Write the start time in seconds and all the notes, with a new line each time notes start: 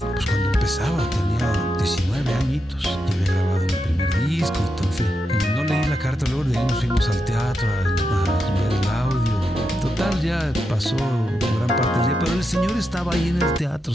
Already playing: A#1 G#4
0.13 G#4
0.26 C2 A#4, kick, hi-hat pedal, ride
0.54 G#4, kick, ride
0.69 C#2
0.83 snare
0.98 F4, snare
1.12 D#2, kick, hi-hat pedal, ride
1.39 G#3 C#4 F4 G#4, ride
1.54 F2, kick, ride
1.97 C2, kick, hi-hat pedal, ride
2.12 A#1, snare
2.26 G#1 G#3 C#4 F4, snare, ride
2.40 C#2, kick, ride
2.83 F2 G#3 C#4 F4, kick, hi-hat pedal, ride
3.11 ride
3.26 F#2 G#4, kick, ride
3.56 A#4
3.69 C#2 C#5, kick, hi-hat pedal, ride
3.99 C#5
4.11 F2 A#4, kick, ride
4.39 F#3 A#3 C#4 F4, ride
4.54 D#2, kick, hi-hat pedal, ride
4.83 ride
4.97 F2 A4, kick, ride
5.30 C5
5.40 F#2 D#5, kick, hi-hat pedal, ride
5.68 F3 A3 D#4 F#4, ride
5.73 D#5
5.83 D#2, kick, ride
5.87 C5
6.26 C2, kick, hi-hat pedal, ride
6.54 G#3 C#4 F4, ride
6.69 A#1 F4, kick, ride
6.90 F4
6.97 G#4, kick, ride
7.12 G#1, hi-hat pedal
7.40 ride
7.54 G1 A#4, kick, ride
7.85 G#4
7.97 D2 G4, kick, hi-hat pedal, ride
8.25 F#3 A#3 D#4, ride
8.40 C2 D#4, kick, ride
8.54 snare
8.69 F#4, snare
8.83 A#1 D#4, kick, hi-hat pedal, ride
9.05 D4
9.11 D#4, ride
9.26 F1, kick, ride
9.41 snare
9.55 D#3 A3 C#4, snare
9.69 A1, kick, hi-hat pedal, ride
9.84 snare
9.97 F3 G#3 C#4, snare, ride
10.12 C#2, kick, ride
10.40 ride
10.55 G#2, kick, snare, hi-hat pedal, ride
10.83 E4, ride
10.98 A#2 F4, kick, ride
11.28 G#4
11.41 F#2 C5, kick, snare, hi-hat pedal, ride
11.69 A#3 C#4 F4 G#4 C5 F5, ride
11.83 F2 D#5, kick, ride
11.99 F5
12.14 D#5
12.26 A#1 C#5, kick, snare, hi-hat pedal, ride
12.53 C#5, ride
12.69 C2, kick, ride
12.97 ride
13.12 C#2, kick, snare, hi-hat pedal, ride
13.40 A#3 C#4 F4 G#4 A#4 C5, ride
13.55 kick